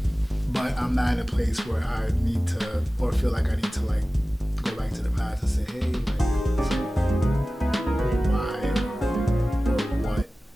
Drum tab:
CC |----------------|----------------|----------------|x---------------|
HH |x-xxx-xxx-xxx-xx|x-xxx-xxx-xxx-xx|xxxxxxxxxxxxxxxx|x-xxx-oxxxxxx-xx|
CP |----x-------x---|----x-------x---|----x-----------|----x-------x---|
SD |----o-------o---|----o-------o---|----o-------oooo|----o-------o---|
BD |o-----o-o-o-----|o-----o-o-o---o-|o-----o-o-o-----|o-o---o-o------o|

CC |----------------|
HH |x-xxx-oxxxxxx-xx|
CP |----x-------x---|
SD |----o-------o---|
BD |o-----o-o-o----o|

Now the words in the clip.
But I'm not in a place where I need to or feel like I need to like go back to the past and say, hey, like, so Mhm. why or or what